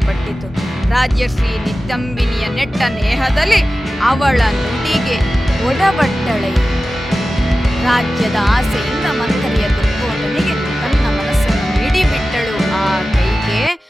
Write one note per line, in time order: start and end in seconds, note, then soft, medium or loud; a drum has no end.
0.00 0.26 E1 medium
0.00 0.26 E2 medium
0.00 0.27 B2 medium
0.00 0.27 E3 medium
0.00 kick medium
0.00 open hi-hat soft
0.28 0.53 E1 medium
0.28 0.53 E2 medium
0.28 0.53 B2 medium
0.54 0.80 E1 medium
0.54 0.81 E2 medium
0.54 0.81 B2 medium
0.54 0.81 E3 loud
0.54 snare loud
0.54 open hi-hat soft
0.83 1.07 E1 medium
0.83 1.07 E2 medium
0.83 1.08 B2 medium
0.83 kick medium
1.08 1.35 D2 medium
1.08 1.34 E2 medium
1.08 1.34 B2 medium
1.08 kick medium
1.08 open hi-hat soft
1.36 1.62 E1 medium
1.36 1.63 E2 medium
1.36 1.63 B2 medium
1.36 1.63 E3 medium
1.36 kick medium
1.64 2.13 A1 medium
1.64 1.89 E2 medium
1.64 1.89 B2 medium
1.64 snare loud
1.64 open hi-hat soft
1.91 2.16 E2 medium
1.91 2.17 B2 medium
2.17 2.44 E1 medium
2.17 2.44 E2 medium
2.17 2.45 B2 medium
2.17 2.45 E3 medium
2.17 2.47 G#4 medium
2.17 kick medium
2.17 open hi-hat soft
2.46 2.71 D2 medium
2.46 2.71 E2 medium
2.46 2.71 B2 medium
2.46 2.54 B4 medium
2.73 3.30 E1 medium
2.73 2.98 E2 medium
2.73 2.99 B2 medium
2.73 3.79 E5 medium
2.73 snare loud
2.73 open hi-hat soft
3.01 3.27 E2 medium
3.01 3.28 B2 medium
3.01 3.28 E3 medium
3.01 kick medium
3.27 3.54 G1 medium
3.27 3.54 G2 medium
3.27 3.54 D3 medium
3.27 3.55 G3 medium
3.27 kick medium
3.27 open hi-hat soft
3.56 3.81 G1 medium
3.56 3.82 G2 medium
3.56 3.82 D3 medium
3.56 3.82 G3 medium
3.56 kick medium
3.83 4.08 D2 medium
3.83 4.09 D3 medium
3.83 4.09 A3 medium
3.83 4.10 D4 medium
3.83 snare medium
4.11 4.35 D#2 medium
4.11 4.35 D3 medium
4.11 4.36 A3 medium
4.11 mid tom medium
4.26 floor tom medium
4.36 4.85 E1 medium
4.36 4.65 E2 medium
4.36 4.65 B2 medium
4.36 4.67 E3 medium
4.36 4.88 B4 medium
4.36 kick loud
4.36 crash loud
4.36 crash medium
4.65 4.93 E2 medium
4.65 4.92 B2 loud
4.65 4.94 E3 medium
4.65 crash medium
4.93 5.40 E1 medium
4.93 5.20 E2 loud
4.93 5.21 B2 loud
4.93 5.22 E3 loud
4.93 5.49 E5 loud
4.93 snare loud
4.93 crash medium
5.20 5.45 E2 medium
5.20 5.46 B2 medium
5.20 5.47 E3 medium
5.20 kick medium
5.20 crash medium
5.34 kick medium
5.46 5.71 E1 medium
5.46 5.73 E2 medium
5.46 5.74 B2 medium
5.46 5.75 E3 medium
5.46 5.76 C#5 medium
5.46 kick medium
5.46 crash medium
5.74 5.98 E2 medium
5.74 6.01 E2 medium
5.74 6.02 B2 loud
5.74 6.02 E3 loud
5.74 6.26 B4 medium
5.74 crash medium
6.01 6.49 E1 medium
6.01 6.28 E2 medium
6.01 6.28 B2 medium
6.01 6.29 E3 medium
6.01 snare loud
6.01 crash medium
6.29 6.55 E2 medium
6.29 6.55 B2 medium
6.29 6.56 E3 medium
6.29 crash medium
6.56 7.03 E1 medium
6.56 6.81 E2 medium
6.56 6.81 B2 loud
6.56 6.82 E3 loud
6.56 7.12 B4 loud
6.56 kick loud
6.56 crash medium
6.82 7.08 E2 medium
6.82 7.09 B2 loud
6.82 7.09 E3 medium
6.82 crash medium
7.09 7.59 E1 loud
7.09 7.36 E2 medium
7.09 7.37 B2 loud
7.09 7.37 E3 loud
7.09 7.61 E5 loud
7.09 snare loud
7.09 crash loud
7.37 7.63 E2 medium
7.37 7.64 B2 loud
7.37 7.65 E3 loud
7.37 kick medium
7.37 crash medium
7.52 kick medium
7.64 7.89 E1 medium
7.64 7.90 E2 medium
7.64 7.91 B2 medium
7.64 7.92 E3 loud
7.64 7.92 C#5 loud
7.64 kick medium
7.64 crash medium
7.91 8.18 E2 medium
7.91 8.16 E2 medium
7.91 8.19 B2 loud
7.91 8.19 E3 loud
7.91 8.43 B4 medium
7.91 crash medium
8.19 8.43 E1 medium
8.19 8.45 E2 medium
8.19 8.46 B2 medium
8.19 8.46 E3 loud
8.19 snare loud
8.19 crash medium
8.34 snare soft
8.47 8.71 D2 medium
8.47 8.73 D3 loud
8.47 8.73 A3 loud
8.47 8.74 D4 loud
8.47 kick loud
8.47 crash medium
8.72 9.21 D2 loud
8.72 9.00 D3 medium
8.72 9.01 A3 loud
8.72 9.02 D4 loud
8.72 9.24 A4 medium
8.72 crash medium
9.01 9.27 D3 medium
9.01 9.27 A3 medium
9.01 9.28 D4 medium
9.01 crash medium
9.25 9.75 D2 medium
9.25 9.55 D3 loud
9.25 9.55 A3 loud
9.25 9.56 D4 loud
9.25 9.79 D5 loud
9.29 snare loud
9.29 crash medium
9.55 9.81 D3 medium
9.55 9.83 A3 medium
9.55 9.82 D4 medium
9.55 kick medium
9.55 crash medium
9.70 kick medium
9.80 10.07 D2 loud
9.80 10.08 D3 medium
9.80 10.10 A3 medium
9.80 10.10 D4 medium
9.80 10.09 C#5 loud
9.80 kick medium
9.80 crash medium
9.99 snare soft
10.09 10.36 D3 loud
10.09 10.34 D3 medium
10.09 10.38 A3 loud
10.09 10.38 D4 loud
10.09 10.50 B4 medium
10.09 crash medium
10.37 10.85 D2 medium
10.37 10.63 D3 medium
10.37 10.65 A3 medium
10.37 10.64 D4 loud
10.37 snare loud
10.37 crash medium
10.50 10.61 A4 medium
10.64 10.91 D3 medium
10.64 10.92 A3 medium
10.64 10.92 D4 loud
10.64 crash medium
10.69 12.85 D4 loud
10.85 10.93 C#5 medium
10.92 11.40 D2 loud
10.92 11.18 D3 medium
10.92 11.20 A3 medium
10.92 11.19 D4 loud
10.92 11.50 D5 medium
10.92 kick loud
10.92 crash medium
11.19 11.46 D3 medium
11.19 11.47 A3 medium
11.19 11.47 D4 loud
11.19 crash medium
11.34 kick medium
11.47 11.95 D2 loud
11.47 11.74 D3 loud
11.47 11.75 A3 loud
11.47 11.74 D4 loud
11.47 12.03 F#5 medium
11.47 snare loud
11.47 crash medium
11.75 12.01 D3 medium
11.75 12.03 A3 medium
11.75 12.03 D4 medium
11.75 kick medium
11.75 crash medium
11.90 kick medium
12.02 12.27 D2 medium
12.02 12.28 D3 medium
12.02 12.30 A3 medium
12.02 12.30 D4 medium
12.02 12.60 E5 medium
12.02 kick loud
12.02 crash medium
12.30 12.56 D3 medium
12.30 12.54 D3 medium
12.30 12.58 A3 loud
12.30 12.57 D4 loud
12.30 crash medium
12.57 13.05 D2 medium
12.57 12.83 D3 medium
12.57 12.85 A3 medium
12.57 12.84 D4 medium
12.57 12.96 D5 medium
12.57 snare loud
12.57 crash medium
12.84 13.11 D3 medium
12.84 13.13 A3 medium
12.84 13.11 D4 medium
12.84 crash medium
13.13 13.61 A1 loud
13.13 13.40 A2 medium
13.13 13.40 E3 loud
13.13 13.41 A3 loud
13.13 13.67 A5 loud
13.13 kick loud
13.13 crash medium
13.40 13.67 A2 medium
13.40 13.67 E3 medium
13.40 13.67 A3 loud
13.40 crash medium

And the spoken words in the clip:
ಪಟ್ಟಿತು. ರಾಜ್ಯಶ್ರೀ ನಿತ್ತಂಬಿನಿಯ ನೆಟ್ಟ ನೇಹದಲ್ಲಿ ಅವಳ ನುಡಿಗೆ ಒಡಬಟ್ಟಳೈ. ರಾಜ್ಯದ ಆಸೆಯಿಂದ ಮಂಥರಿಯ ದುರ್ಬೋಧನೆಗೆ ತನ್ನ ಮನಸ್ಸನ್ನು ನೀಡಿಬಿಟ್ಟಳು ಆ ಕೈಕೆ.